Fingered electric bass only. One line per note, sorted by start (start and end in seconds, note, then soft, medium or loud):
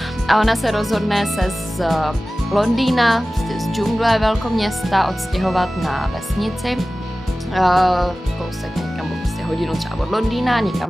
0.00 0.29 E1 medium
0.43 0.85 A1 medium
0.93 1.34 E2 medium
1.41 2.24 A1 medium
2.39 2.81 A1 medium
2.89 3.30 E2 medium
3.37 4.20 A1 medium
4.35 4.76 E1 medium
4.83 5.24 B1 medium
5.33 6.16 E1 medium
6.31 6.72 E1 medium
6.78 7.20 B1 medium
7.28 8.12 E1 medium
8.26 8.68 A1 medium
8.76 9.18 E2 medium
9.24 10.09 A1 medium
10.24 10.66 A1 medium
10.73 10.85 E2 medium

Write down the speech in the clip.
A ona se rozhodne se z Londýna, prostě z džungle velkoměsta odstěhovat na vesnici, uh, kousek někam, nebo prostě hodinu třeba od Londýna, někam